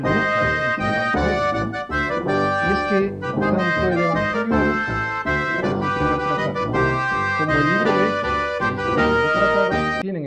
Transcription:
<<
  \new Staff \with { instrumentName = "Bandoneon" } { \time 3/4 \key g \phrygian \tempo 4 = 162 << { ees''2 g''4 | fis''4 fis''8 fis''8 e''8 d''8 | g''2 r8 b'8 | c''8 ees''8.~ ees''32 g''32 f''8 ees''8 d''8 |
c''2 e''4 | d''8 b'4 b'8 ees''8 d''8 | c''2 ees''4 | d''4 d''4 c''8 b'8 |
ees''2 g''4 | } \\ { c''2 ees''4 | d''4 d''8 d''8 c''8 b'8 | d''2 r8 g'8 | aes'8 c''4 d''8 c''8 bes'8 |
a'2 c''4 | b'8 g'4 g'8 b'8 b'8 | g'2 c''4 | b'4 b'4 g'8 g'8 |
bes'2 ees''4 | } >> }
  \new Staff \with { instrumentName = "String section" } { \time 3/4 \key g \phrygian r2. | r2. | r2. | r2. |
r2. | r2. | r2. | <b d' g'>8 r8 <b d' g'>8 r8 <b d' g'>8 r8 |
<bes ees' g'>8 r8 <bes ees' g'>8 r8 <bes ees' g'>8 r8 | }
  \new Staff \with { instrumentName = "Upright piano" } { \clef bass \time 3/4 \key g \phrygian <aes,, aes, ees aes c' g'>8 r8 <ees,, ees,>8 r8 <aes,, aes,>8 r8 | <d, d a c' fis'>8 r8 <a,, a,>8 r8 <d, d>8 r32 e,32 f,32 fis,32 | <g,, g, d g b g'>8 r8 <d, d>8 r8 <g,, g,>8 r32 f,,32 fis,,32 g,,32 | <aes,, aes, ees aes c' g'>8 r8 <ees,, ees,>8 r8 <aes,, aes,>8 r8 |
<d, d a c' fis'>8 r8 <a,, a,>8 r8 <d, d>8 r32 e,32 f,32 fis,32 | <g,, g, d g b f'>8 r8 <d, d>8 r8 <g,, g,>8 r32 a,,32 bes,,32 b,,32 | <c, c ees bes c' g'>8 r8 <g,, g,>8 r8 <c, c>8 r32 e,32 f,32 fis,32 | <g,, g, d g b g'>8 r8 <d, d>8 r8 <g,, g,>8 r32 c,32 des,32 d,32 |
<ees, ees g bes g'>8 r8 <bes,, bes,>8 r8 <ees, ees>8 r32 d,32 ees,32 r32 | }
  \new Staff \with { instrumentName = "Double bass" } { \clef bass \time 3/4 \key g \phrygian aes,,8 r8 ees,8 r8 aes,,8 r8 | d,8 r8 a,,8 r8 d,8 f,,8 | g,,8 r8 d,8 r8 g,,8 fis,,8 | aes,,8 r8 ees,8 r8 aes,,8 r8 |
d,8 r8 a,,8 r8 d,8 f,,8 | g,,8 r8 d,8 r8 g,,8 bes,,8 | c,8 r8 g,,8 r8 c,8 f,,8 | g,,8 r8 d,8 r8 g,,8 des,8 |
ees,8 r8 bes,,8 r8 ees,8 ees,8 | }
>>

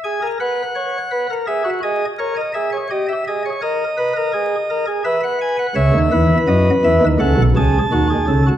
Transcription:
<<
  \new Staff \with { instrumentName = "Pipe organ" } { \time 4/4 \key gis \phrygian \tempo 4 = 84 << { gis''8 fis''4. e''8 dis''8 cis''16 dis''16 e''16 cis''16 | dis''16 e''16 dis''16 cis''16 dis''2 e''16 fis''16 gis''16 fis''16 | e''4 dis''8 e''8 fis''8 a''4. | } \\ { gis'16 ais'16 b'8 cis''8 b'16 ais'16 gis'16 fis'16 gis'8 ais'8 gis'8 | g'8 gis'8 ais'8 b'16 ais'16 gis'8 ais'16 gis'16 b'4 | cis''8 b'4. a'8 gis'8 fis'16 gis'16 a'16 fis'16 | } >> }
  \new Staff \with { instrumentName = "Pipe organ" } { \clef bass \time 4/4 \key gis \phrygian r1 | r1 | <cis, cis>16 <dis, dis>16 <e, e>8 <fis, fis>8 <e, e>16 <dis, dis>16 <cis, cis>16 <b,, b,>16 <cis, cis>8 <dis, dis>8 <cis, cis>8 | }
>>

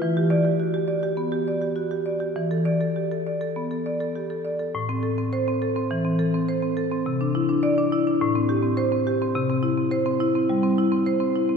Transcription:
\new Staff \with { instrumentName = "Marimba" } { \time 4/4 \key a \minor \tempo 4 = 104 << { r8 d''8 r2. | r8 d''8 r2. | r4 c''8 r2 r8 | r4 d''8 r4. c''8 r8 |
r4 c''8 r2 r8 | } \\ { e16 g'8 g'16 fis'16 g'16 d''16 g'16 b16 g'16 d''16 g'16 fis'16 g'16 d''16 g'16 | e16 a'8 a'16 g'16 a'16 d''16 a'16 b16 a'16 d''16 a'16 g'16 a'16 d''16 a'16 | a,16 c'16 a'16 c'8 c'16 a'16 c'16 e16 c'16 a'16 c'16 c''16 c'16 a'16 c'16 | c16 d'16 e'16 d'8 d'16 e'16 d'16 a,16 c'16 g'16 c'8 c'16 g'16 c'16 |
c16 c'16 e'16 c'8 c'16 e'16 c'16 g16 c'16 e'16 c'16 c''16 c'16 e'16 c'16 | } >> }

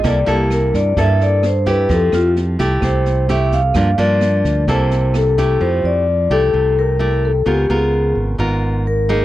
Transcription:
<<
  \new Staff \with { instrumentName = "Vibraphone" } { \time 4/4 \key f \major \tempo 4 = 130 d''8 g'8 bes'8 d''8 e''8 d''8 c''8 b'8 | a'8 f'8 r4 c''4 e''8 f''8~ | f''8 d''4. c''4 a'4 | c''8 d''4 a'4 bes'4 a'8 |
g'8 aes'4 r4. bes'4 | }
  \new Staff \with { instrumentName = "Nylon-string guitar" } { \time 4/4 \key f \major << { <bes e' a'>8 <bes e' a'>4. <bes e' a'>4 r8 <a e' g'>8~ | <a e' g'>4. <a e' g'>4. <a e' g'>8 r8 | <f bes d'>8 <f bes d'>4. <bes e' a'>4. <a e' g'>8~ | <a e' g'>4 r8 <a e' g'>4. <a e' g'>8 r8 |
<ces' f' bes'>8 <ces' f' bes'>4. <ces' f' bes'>4 r8 <bes ees' aes'>8 | } \\ { c2 g,2 | f2 c2 | g,2 c2 | f2 c2 |
des2 aes,2 | } >> }
  \new Staff \with { instrumentName = "Fingered electric bass" } { \clef bass \time 4/4 \key f \major c,8 c,4 g,8 g,2 | f,8 f,4 c,8 c,2 | g,8 g,4 d,8 c,2 | f,8 f,4 c,8 c,2 |
des,8 des,4 aes,,8 aes,,2 | }
  \new DrumStaff \with { instrumentName = "Drums" } \drummode { \time 4/4 <bd ss sn>8 sn8 <ss sn>8 <bd sn>8 <bd sn>8 sn8 <ss sn>8 <bd sn>8 | <bd sn>8 <ss sn>8 sn8 <bd sn>8 <bd ss sn>8 sn8 sn8 <bd sn>8 | <bd ss sn>8 sn8 <ss sn>8 <bd sn>8 <bd sn>8 sn8 <ss sn>8 <bd sn>8 | r4 r4 r4 r4 |
r4 r4 r4 r4 | }
>>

